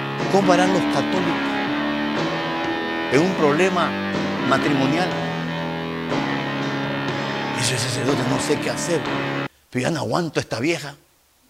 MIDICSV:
0, 0, Header, 1, 4, 480
1, 0, Start_track
1, 0, Tempo, 986842
1, 1528, Time_signature, 4, 2, 24, 8
1, 4605, End_track
2, 0, Start_track
2, 0, Title_t, "Distorted electric guitar"
2, 0, Program_c, 0, 30
2, 0, Note_on_c, 0, 37, 100
2, 0, Note_on_c, 0, 49, 114
2, 201, Note_off_c, 0, 37, 0
2, 203, Note_off_c, 0, 49, 0
2, 207, Note_on_c, 0, 38, 86
2, 212, Note_on_c, 0, 50, 97
2, 560, Note_off_c, 0, 38, 0
2, 562, Note_off_c, 0, 50, 0
2, 568, Note_on_c, 0, 37, 94
2, 573, Note_on_c, 0, 49, 110
2, 800, Note_off_c, 0, 37, 0
2, 803, Note_off_c, 0, 49, 0
2, 811, Note_on_c, 0, 38, 103
2, 815, Note_on_c, 0, 50, 101
2, 1051, Note_off_c, 0, 38, 0
2, 1051, Note_on_c, 0, 40, 86
2, 1057, Note_off_c, 0, 50, 0
2, 1057, Note_on_c, 0, 52, 98
2, 1642, Note_off_c, 0, 40, 0
2, 1646, Note_off_c, 0, 52, 0
2, 1647, Note_on_c, 0, 43, 84
2, 1654, Note_on_c, 0, 55, 98
2, 2121, Note_off_c, 0, 43, 0
2, 2124, Note_off_c, 0, 55, 0
2, 2130, Note_on_c, 0, 37, 86
2, 2134, Note_on_c, 0, 49, 98
2, 2242, Note_off_c, 0, 37, 0
2, 2244, Note_off_c, 0, 49, 0
2, 2252, Note_on_c, 0, 40, 88
2, 2257, Note_on_c, 0, 52, 107
2, 2963, Note_off_c, 0, 40, 0
2, 2966, Note_off_c, 0, 52, 0
2, 2969, Note_on_c, 0, 37, 87
2, 2973, Note_on_c, 0, 49, 112
2, 3439, Note_off_c, 0, 37, 0
2, 3442, Note_off_c, 0, 49, 0
2, 3444, Note_on_c, 0, 37, 93
2, 3448, Note_on_c, 0, 49, 116
2, 4039, Note_off_c, 0, 37, 0
2, 4040, Note_off_c, 0, 49, 0
2, 4047, Note_on_c, 0, 38, 87
2, 4051, Note_on_c, 0, 50, 94
2, 4400, Note_off_c, 0, 38, 0
2, 4402, Note_off_c, 0, 50, 0
2, 4402, Note_on_c, 0, 37, 101
2, 4409, Note_on_c, 0, 49, 93
2, 4605, Note_off_c, 0, 37, 0
2, 4605, Note_off_c, 0, 49, 0
2, 4605, End_track
3, 0, Start_track
3, 0, Title_t, "Picked electric bass"
3, 0, Program_c, 1, 34
3, 0, Note_on_c, 1, 25, 90
3, 187, Note_off_c, 1, 25, 0
3, 207, Note_on_c, 1, 26, 86
3, 548, Note_off_c, 1, 26, 0
3, 567, Note_on_c, 1, 25, 94
3, 791, Note_off_c, 1, 25, 0
3, 808, Note_on_c, 1, 26, 94
3, 1031, Note_off_c, 1, 26, 0
3, 1046, Note_on_c, 1, 28, 101
3, 1628, Note_off_c, 1, 28, 0
3, 1648, Note_on_c, 1, 31, 95
3, 2109, Note_off_c, 1, 31, 0
3, 2126, Note_on_c, 1, 25, 82
3, 2239, Note_off_c, 1, 25, 0
3, 2246, Note_on_c, 1, 28, 89
3, 2948, Note_off_c, 1, 28, 0
3, 2964, Note_on_c, 1, 25, 108
3, 3426, Note_off_c, 1, 25, 0
3, 3446, Note_on_c, 1, 25, 100
3, 4027, Note_off_c, 1, 25, 0
3, 4044, Note_on_c, 1, 26, 93
3, 4386, Note_off_c, 1, 26, 0
3, 4403, Note_on_c, 1, 25, 94
3, 4605, Note_off_c, 1, 25, 0
3, 4605, End_track
4, 0, Start_track
4, 0, Title_t, "Drums"
4, 89, Note_on_c, 9, 46, 60
4, 97, Note_on_c, 9, 38, 118
4, 137, Note_off_c, 9, 46, 0
4, 146, Note_off_c, 9, 38, 0
4, 327, Note_on_c, 9, 36, 87
4, 375, Note_off_c, 9, 36, 0
4, 565, Note_on_c, 9, 46, 55
4, 567, Note_on_c, 9, 36, 114
4, 613, Note_off_c, 9, 46, 0
4, 615, Note_off_c, 9, 36, 0
4, 1048, Note_on_c, 9, 46, 61
4, 1056, Note_on_c, 9, 38, 112
4, 1096, Note_off_c, 9, 46, 0
4, 1105, Note_off_c, 9, 38, 0
4, 1286, Note_on_c, 9, 36, 82
4, 1335, Note_off_c, 9, 36, 0
4, 1525, Note_on_c, 9, 46, 62
4, 1527, Note_on_c, 9, 36, 106
4, 1573, Note_off_c, 9, 46, 0
4, 1575, Note_off_c, 9, 36, 0
4, 2007, Note_on_c, 9, 46, 59
4, 2016, Note_on_c, 9, 38, 108
4, 2056, Note_off_c, 9, 46, 0
4, 2064, Note_off_c, 9, 38, 0
4, 2246, Note_on_c, 9, 36, 89
4, 2295, Note_off_c, 9, 36, 0
4, 2487, Note_on_c, 9, 36, 122
4, 2489, Note_on_c, 9, 46, 64
4, 2536, Note_off_c, 9, 36, 0
4, 2538, Note_off_c, 9, 46, 0
4, 2965, Note_on_c, 9, 46, 60
4, 2973, Note_on_c, 9, 38, 102
4, 3013, Note_off_c, 9, 46, 0
4, 3022, Note_off_c, 9, 38, 0
4, 3214, Note_on_c, 9, 38, 63
4, 3262, Note_off_c, 9, 38, 0
4, 3325, Note_on_c, 9, 43, 89
4, 3374, Note_off_c, 9, 43, 0
4, 3444, Note_on_c, 9, 49, 97
4, 3446, Note_on_c, 9, 36, 112
4, 3493, Note_off_c, 9, 49, 0
4, 3494, Note_off_c, 9, 36, 0
4, 3925, Note_on_c, 9, 46, 59
4, 3934, Note_on_c, 9, 38, 113
4, 3973, Note_off_c, 9, 46, 0
4, 3982, Note_off_c, 9, 38, 0
4, 4166, Note_on_c, 9, 36, 83
4, 4215, Note_off_c, 9, 36, 0
4, 4405, Note_on_c, 9, 36, 108
4, 4405, Note_on_c, 9, 46, 63
4, 4454, Note_off_c, 9, 36, 0
4, 4454, Note_off_c, 9, 46, 0
4, 4605, End_track
0, 0, End_of_file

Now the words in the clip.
¿cómo harán los católicos en un problema matrimonial? Me dice sacerdote, no sé qué hacer, pero ya no aguanto a esta vieja.